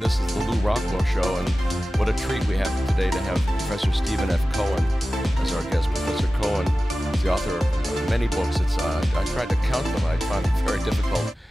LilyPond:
<<
  \new Staff \with { instrumentName = "Synth pluck" } { \time 4/4 \key d \minor \tempo 4 = 127 a''8. a''8. a''8 a''8 d'''8. c'''8. | g''8. g''8. g''8 g''8 bes''8. a''8. | g''8. g''8. g''8 g''8 r16 a''8 bes''8. | a''8. a''8. a''8 a''8 d'''8. c'''8. |
a''8. a''8. a''8 a''8 d'''8. c'''8. | a''8. a''8. a''8 a''8 d'''8. c'''8. | }
  \new Staff \with { instrumentName = "Digital synth lead" } { \time 4/4 \key d \minor r1 | r1 | r1 | r8 d''8 r2 r8 d''16 d''16 |
c''16 c''16 a'8. r2 r8. | r8 d''8 r2 r8 d''16 d''16 | }
  \new Staff \with { instrumentName = "Supersaw synth" } { \time 4/4 \key d \minor <c' f' a'>8. <c' f' a'>8. <c' f' a'>8 <c' f' a'>8 <c' f' d''>8. <c' f' c''>8. | <c' e' g'>8. <c' e' g'>8. <c' e' g'>8 <c' e' g'>8 <c' e' bes'>8. <c' e' a'>8. | <c' e' g'>8. <c' e' g'>8. <c' e' g'>8 <c' e' g'>8 r16 <c' e' a'>8 <c' e' bes'>8. | <d' f' a'>8. <d' f' a'>8. <d' f' a'>8 <d' f'>8 <d' f' d''>8. <d' f' c''>8. |
<d' f' a'>8. <d' f' a'>8. <d' f' a'>8 <d' a'>8 <d' f' d''>8. <d' f' c''>8. | <c' e' a'>8. <c' e' a'>8. <c' e' a'>8 <c' e' a'>8 <c' e' d''>8. <c' e' c''>8. | }
  \new Staff \with { instrumentName = "Detuned saw bass" } { \clef bass \time 4/4 \key d \minor f,,8 f,,8 f,8 f,,8 f,,8 f,,8 f,,8 f,8 | c,8 c,8 g,,8 c,8 c,8 c,8 c,8 g,,8 | c,8 c,8 g,,8 c,8 c,8 c,8 c,8 g,,8 | d,8 d,8 d,,8 d,8 d,8 d,8 d,8 d,,8 |
d,8 d,8 d,,8 d,8 d,8 d,8 d,8 d,,8 | a,,8 a,,8 a,8 a,,8 a,,8 a,,8 a,,8 a,8 | }
  \new DrumStaff \with { instrumentName = "Drums" } \drummode { \time 4/4 <bd tamb>16 tamb16 <hho tamb>16 tamb16 <bd sn tamb>8 <hho tamb>16 tamb16 <bd tamb>16 tamb16 <hho tamb>16 tamb16 <bd sn tamb>8 <hho tamb>16 tamb16 | <bd tamb>16 tamb16 <hho tamb>16 tamb16 <bd sn tamb>8 <hho tamb>16 tamb16 <bd tamb>16 tamb16 <hho tamb>16 tamb16 <bd sn tamb>8 <hho tamb>16 tamb16 | <bd tamb>16 tamb16 <hho tamb>16 tamb16 <bd sn tamb>8 <hho tamb>16 tamb16 <bd tamb>16 tamb16 <hho tamb>16 tamb16 <bd sn tamb>16 tamb16 <hho tamb>16 tamb16 | <bd tamb>16 tamb16 <hho tamb>16 tamb16 <bd sn tamb>8 <hho tamb>16 tamb16 <bd tamb>16 tamb16 <hho tamb>16 tamb16 <bd sn tamb>8 <hho tamb>16 tamb16 |
<bd tamb>16 tamb16 <hho tamb>16 tamb16 <bd sn tamb>8 <hho tamb>16 tamb16 <bd tamb>16 tamb16 <hho tamb>16 tamb16 <bd sn tamb>8 <hho tamb>16 tamb16 | <bd tamb>16 tamb16 <hho tamb>16 tamb16 <bd sn tamb>8 <hho tamb>16 tamb16 <bd tamb>16 tamb16 <hho tamb>16 tamb16 <bd sn tamb>8 <hho tamb>16 tamb16 | }
>>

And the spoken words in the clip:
This is the Lew Rockwell Show, and what a treat we have today to have Professor Stephen F. Cohen as our guest. Professor Cohen is the author of, of many books. It's uh, I, I, tried to count them. I found it very difficult